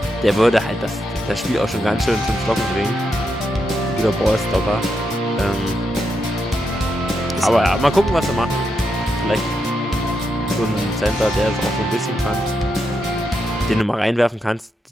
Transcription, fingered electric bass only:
0.03 A#1
0.30 A#1
0.58 A#1
0.87 A#1
1.44 A#1
1.71 F2
2.00 C2
2.28 C2
2.57 C2
2.85 C3
3.13 C2
3.40 C2
3.70 C2
3.98 A1
4.27 A#1
4.55 A#1
4.84 A#1
5.11 A#2
5.40 A#1
5.67 A#1
5.95 A#1
6.23 A#1
6.52 F1
6.81 F1
7.08 F1
7.37 F2
7.66 F1
7.94 F1
8.23 F1
8.50 C2
8.79 A#1
9.08 A#1
9.35 A#1
9.65 A#2
9.93 A#1
10.20 A#1
10.49 A#1
10.77 A#1
11.06 C2
11.34 C2
11.62 C2
11.90 C3
12.19 C2
12.46 C2
12.75 C2
13.04 A1
13.33 A#1
13.61 A#1

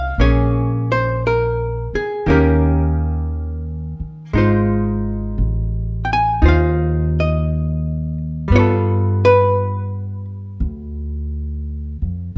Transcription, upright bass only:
Already playing: C2
0.18 A#1
1.93 muted upright bass stroke
2.26 D#2
4.00 muted upright bass stroke
4.33 G#1
5.38 A1
6.42 D#2
8.50 G2
10.60 D2
12.02 F2

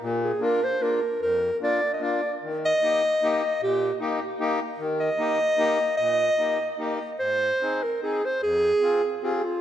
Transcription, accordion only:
0.02 A#2
0.40 A#3 D4 F4
0.80 A#3 D4 F4
1.21 F2
1.61 A#3 D4 F4
2.00 A#3 D4 F4
2.43 D#3
2.82 A#3 D#4 G4
3.22 A#3 D#4 G4
3.61 A#2
4.00 A#3 D#4 G4
4.39 A#3 D#4 G4
4.79 D#3
5.18 A#3 D#4 G4
5.57 A#3 D#4 G4
5.99 A#2
6.37 A#3 D#4 G4
6.78 A#3 D#4 G4
7.20 G#2
7.62 C4 D#4 G#4
8.02 C4 D#4 G#4
8.42 F2
8.81 C4 F4 G#4
9.23 C4 F4 G#4

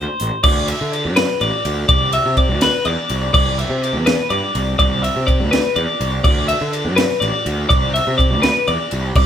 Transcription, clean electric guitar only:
Already playing: C5
0.44 D5
0.69 E5
0.93 D5
1.16 B4
1.41 D5
1.89 D5
2.13 E5
2.38 D5
2.62 B4
2.85 D5
3.34 D5
3.58 E5
3.82 D5
4.06 B4
4.30 D5
4.79 D5
5.02 E5
5.27 D5
5.51 B4
5.76 D5
6.24 D5
6.48 E5
6.72 D5
6.96 B4
7.20 D5
7.69 D5
7.94 E5
8.18 D5
8.42 B4
8.68 D5
9.16 D5

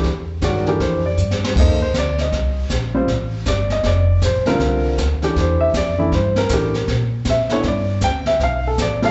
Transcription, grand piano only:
0.42 D#3 G#3 C#4 F#4 D5
0.67 E3 A3 D4 G4 A#4
0.82 C5
1.06 D5
1.57 A#3 D#4 A4 C5 D#5
1.82 C5
1.98 D5
2.21 D#5
2.95 G3 C4 F4 C5
3.48 D5
3.72 D#5
3.86 D5
4.26 C5
4.47 D3 G3 C4 F4 A#4
5.23 E3 A3 D4 G4
5.40 C5
5.61 E5
5.77 D5
5.98 E3 A3 D4 E4
6.15 C5
6.38 A#4
6.51 E3 A3 D4 G4
7.30 E5
7.51 A3 B3 D4 E4 C#5
7.62 C#5
7.67 D5
8.04 G5
8.27 E5
8.43 F5
8.67 A4
8.82 D5
9.02 G3 C4 F4 A4 F5

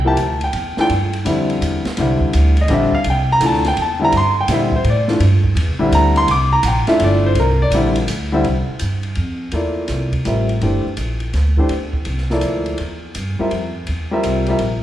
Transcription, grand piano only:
0.05 F3 A#3 E4 G4 A5
0.44 G5
0.78 E3 A3 D4 F4 G5
1.25 D3 G3 C4 E4
1.98 D3 G3 C4 E4
2.61 D#5
2.68 D3 G3 C4 D4
2.73 E5
2.95 F5
3.10 G5
3.32 A#5
3.40 E3 A3 D4 F4
3.46 A5
3.68 G5
3.82 A5
3.99 D3 G3 C4 E4
4.05 A#5
4.17 C6
4.41 G5
4.49 D3 G3 C4 E4
4.54 E5
4.76 C5
4.90 D5
5.09 E3 A3 D4 F4
5.79 D3 G3 C4 E4
5.95 A#5
6.17 C6
6.31 D6
6.53 A#5
6.63 F#5
6.68 G5
6.88 A3 D4 E4 F4 E5
7.04 D5
7.26 C5
7.40 A#4
7.62 D5
7.74 D3 G3 C4 E4
8.32 D3 G3 C4 E4
9.53 A#3 E4 F4 A4 D5
10.25 G3 C4 F4 A#4 E5
10.62 E3 A3 D4 G4 C5
11.57 E3 A3 D4 G4 C5
12.31 F3 A#3 E4 A4 D5
13.39 G3 C4 F4 A#4 E5
14.11 G3 C4 F4 A#4 E5
14.48 G3 C4 F4 A#4 E5

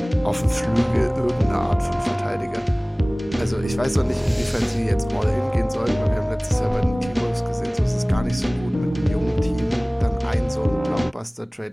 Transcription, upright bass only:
0.01 muted upright bass stroke
0.13 C2
0.77 E1
1.41 F1
2.04 G1
2.68 G#1
3.32 E1
3.96 F1
4.60 G#1
5.23 G1
5.88 G1
6.51 G#1
7.15 A#1
7.79 B1
8.42 B1
8.73 C2
9.70 C2
10.34 D2
10.97 E1

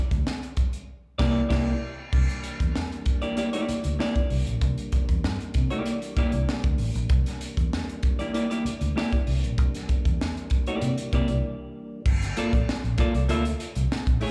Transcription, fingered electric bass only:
0.11 D2
1.19 C2
1.50 C2
2.13 C2
2.60 E2
3.69 muted fingered electric bass stroke
3.85 D2
4.31 C2
4.47 A#1
4.61 C2
5.08 E2
5.24 G2
5.54 C3
6.17 muted fingered electric bass stroke
6.34 C2
6.64 D2
6.78 A1
6.95 A#1
7.10 C2
7.57 E2
8.65 muted fingered electric bass stroke
8.81 D2
9.27 C2
9.44 A#1
9.58 C2
10.06 E2
10.82 C3
11.13 C3
11.29 C2
12.06 G1
12.53 A#1
12.84 A#1
13.15 C2
13.30 D2
13.76 C2
14.07 A#1

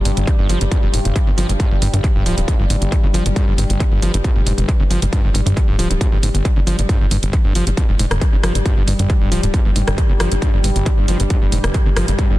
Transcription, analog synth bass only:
0.05 G1
0.17 G1
0.39 G1
0.50 G1
0.61 G1
0.83 F1
0.94 F1
1.05 F1
1.27 G1
1.38 G1
1.49 G1
1.71 G1
1.82 G1
1.93 G2
2.16 D1
2.26 D1
2.37 D1
2.60 G1
2.70 G1
2.82 G1
3.04 G1
3.14 G1
3.26 G1
3.48 G1
3.58 G1
3.70 G1
3.92 G1
4.02 G1
4.14 G1
4.36 F1
4.46 F1
4.58 F1
4.80 G1
4.91 G1
5.02 G1
5.24 G1
5.35 G1
5.46 G2
5.69 D1
5.79 D1
5.90 D1
6.12 G1
6.23 G1
6.35 G1
6.57 G1
6.67 G1
6.79 G1
7.01 G1
7.11 G1
7.23 G1
7.45 G1
7.55 G1
7.67 G1
7.89 F1
7.99 F1
8.11 F1
8.33 G1
8.43 G1
8.55 G1
8.77 G1
8.88 G1
8.99 G2
9.21 D1
9.32 D1
9.43 D1
9.65 G1
9.76 G1
9.88 G1
10.10 G1
10.20 G1
10.32 G1
10.54 G1
10.64 G1
10.76 G1
10.98 G1
11.08 G1
11.20 G1
11.42 F1
11.52 F1
11.64 F1
11.86 G1
11.97 G1
12.08 G1
12.30 G1

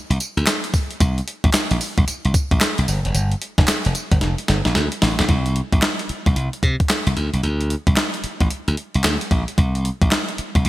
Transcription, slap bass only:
0.10 C2
0.37 D2
1.01 C2
1.44 A#1
1.54 muted slap bass stroke
1.71 A#1
1.98 C2
2.08 muted slap bass stroke
2.25 C2
2.51 A#1
2.79 C2
2.88 G1
3.05 F1
3.15 G1
3.58 F1
3.86 F1
4.12 G1
4.22 F1
4.49 G1
4.66 A#1
4.76 D2
5.03 A1
5.20 A#1
5.29 C2
5.73 A#1
6.10 muted slap bass stroke
6.26 C2
6.36 C2
6.63 C3
7.07 C2
7.16 D2
7.33 C2
7.43 D2
7.87 C2
8.24 muted slap bass stroke
8.41 A1
8.68 D2
8.95 C2
9.04 D2
9.31 A#1
9.58 C2
10.02 A#1
10.39 muted slap bass stroke
10.55 C2
10.65 C2

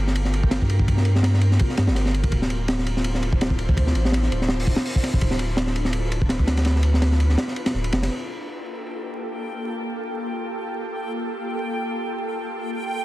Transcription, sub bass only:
Already playing: G1
0.62 G2
1.78 G2
1.88 G1
2.32 D1
3.69 D2
3.95 A1
4.31 D1
5.14 D1
6.39 D2
7.74 D1
7.92 F1

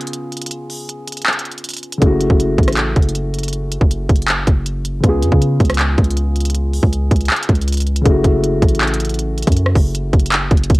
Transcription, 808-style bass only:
2.02 F#1
2.30 F#1
2.58 A1
2.96 F#1
3.81 F#1
4.09 F#1
4.47 F#1
5.04 C#2
5.23 F2
5.32 C#3
5.60 C#2
5.98 C#2
6.83 C#2
7.11 C#2
7.49 C#2
8.06 F#1
8.24 F#1
8.62 A1
9.47 F#2
9.75 F#1
10.13 F#1
10.51 F#1
10.70 F#1

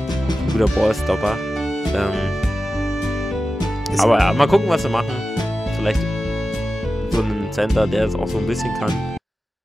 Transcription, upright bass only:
0.10 C2
0.39 C#2
0.67 D2
0.97 D2
1.26 D2
1.86 D2
2.15 F#1
2.44 G1
2.73 G1
3.03 G1
3.31 D2
3.60 G1
3.89 G#1
4.20 A1
4.48 A1
4.79 A1
5.36 A1
5.66 A1
5.95 A1
6.25 A1
6.54 A1
6.83 E1
7.11 A1
7.41 F#1
7.70 F1
7.99 F1
8.29 F1
8.87 F1

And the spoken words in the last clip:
Ein guter Ballstopper. Ähm, aber ja, mal gucken, was sie machen. Vielleicht so einen Center, der es auch so ein bisschen kann,